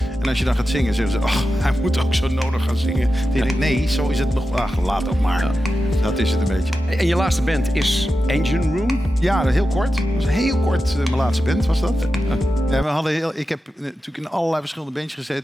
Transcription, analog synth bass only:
0.00 0.74 A1 medium
0.79 1.82 A1 medium
1.87 2.90 D2 medium
2.95 3.71 A1 loud
3.77 4.57 A1 medium
4.58 4.69 E1 medium
4.73 5.06 E1 medium
5.12 6.14 A1 medium
6.20 7.22 D2 medium
7.27 8.03 A1 medium
8.09 9.38 A1 medium
9.44 10.47 A1 loud
10.52 11.55 D2 loud
11.60 12.36 A1 medium
12.41 12.83 A1 medium

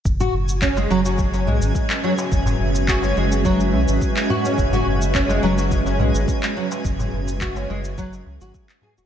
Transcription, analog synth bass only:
0.05 0.30 F#1 medium
0.33 0.87 F#1 medium
0.90 1.48 F#1 medium
1.47 1.59 B1 medium
1.62 1.73 G#1 medium
2.32 2.56 F#1 medium
2.60 3.13 F#1 medium
3.17 3.75 F#1 medium
3.73 3.86 B1 medium
3.88 4.00 G#1 medium
4.58 4.83 F#1 medium
4.86 5.40 F#1 medium
5.43 6.01 F#1 medium
6.00 6.12 B1 medium
6.15 6.26 G#1 medium
6.85 7.09 F#1 loud
7.13 7.66 F#1 medium
7.70 8.23 F#1 medium
8.26 8.39 C#2 medium
8.41 8.52 G#1 loud
8.98 9.05 E1 loud

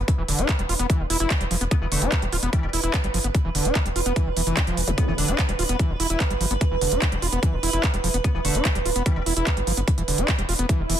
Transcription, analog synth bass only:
0.18 0.24 E1 medium
0.28 0.34 E1 loud
0.39 0.44 E1 medium
0.59 0.65 E1 medium
0.69 0.75 E1 loud
0.79 0.85 E1 medium
1.00 1.06 E1 medium
1.10 1.16 E1 loud
1.20 1.26 F1 medium
1.41 1.46 E1 medium
1.51 1.57 E1 loud
1.61 1.67 E1 medium
1.81 1.87 E1 medium
1.92 1.97 E1 loud
2.02 2.08 E1 medium
2.22 2.28 E1 medium
2.33 2.38 D1 loud
2.43 2.48 E1 medium
2.63 2.69 E1 medium
2.73 2.79 E1 loud
2.84 2.89 E1 medium
3.04 3.10 G1 medium
3.14 3.20 G1 loud
3.24 3.30 G1 medium
3.45 3.51 E1 medium
3.55 3.61 E1 loud
3.65 3.71 E1 medium
3.86 3.91 E1 medium
3.96 4.02 E1 loud
4.06 4.12 E1 medium
4.26 4.32 E1 medium
4.37 4.42 E1 loud
4.47 4.53 F1 medium
4.67 4.73 E1 medium
4.77 4.83 E1 loud
4.88 4.93 E1 medium
5.08 5.14 E1 medium
5.18 5.24 E1 loud
5.28 5.34 E1 medium
5.49 5.55 E1 medium
5.59 5.65 D1 loud
5.69 5.75 E1 medium
5.90 5.95 E1 medium
6.00 6.06 E1 loud
6.10 6.16 E1 medium
6.30 6.36 G1 medium
6.41 6.46 G1 loud
6.51 6.57 G1 medium
6.71 6.77 E1 medium
6.81 6.87 E1 loud
6.92 6.97 E1 medium
7.12 7.18 E1 medium
7.22 7.28 E1 loud
7.32 7.38 E1 medium
7.53 7.59 E1 medium
7.63 7.69 E1 loud
7.73 7.79 F1 medium
7.94 8.00 E1 medium
8.04 8.10 E1 loud
8.14 8.20 E1 medium
8.35 8.40 E1 medium
8.45 8.50 E1 loud
8.55 8.61 E1 medium
8.75 8.81 E1 medium
8.86 8.91 D1 loud
8.96 9.02 E1 medium
9.16 9.22 E1 medium
9.26 9.32 E1 loud
9.37 9.42 E1 medium
9.57 9.63 G1 medium
9.67 9.73 G1 loud
9.77 9.83 G1 medium
9.98 10.04 E1 medium
10.08 10.14 E1 loud
10.18 10.24 E1 medium
10.39 10.44 E1 medium
10.49 10.55 E1 loud
10.59 10.65 E1 medium
10.79 10.85 E1 medium
10.90 10.95 E1 loud

